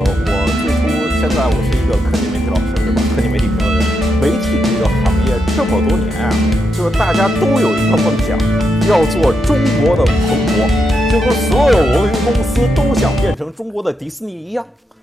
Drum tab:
CC |----------------|----------------|----------------|----------------|
HH |x-x-x-x-x-x-x-x-|x-x-x-x-x-x-x-x-|x-x-x-x-x-x-x-x-|x-x-x-x-x-x-x-x-|
SD |----o-o-----o---|----o-------o---|----o-o-----o---|----o-------o---|
T1 |----------------|----------------|----------------|----------------|
T2 |----------------|----------------|----------------|----------------|
FT |----------------|----------------|----------------|----------------|
BD |o-o-----------o-|o-o-----o-o-----|o-o-----------o-|o-o-----o-----o-|

CC |----------------|----------------|x---------------|----------------|
HH |x-x-x-x-x-x-x-x-|x-x-x-x-x-x-----|--x-x-x-x-x-x-x-|x-x-x-x-x-x-x-x-|
SD |----o-------o---|----o-------o---|----o-o-----o---|----o-------o---|
T1 |----------------|-------------o--|----------------|----------------|
T2 |----------------|--------------o-|----------------|----------------|
FT |----------------|---------------o|----------------|----------------|
BD |--o-----------o-|o-o-----o-o-----|o-----o-o-o---o-|o-----o-o-o---o-|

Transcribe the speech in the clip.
我最初现在我是一个科技媒体老师，对吧？科技媒体评论员，媒体这个行业这么多年啊，就是大家都有一个梦想，要做中国的彭博，就跟所有文娱公司都想变成中国的迪士尼一样，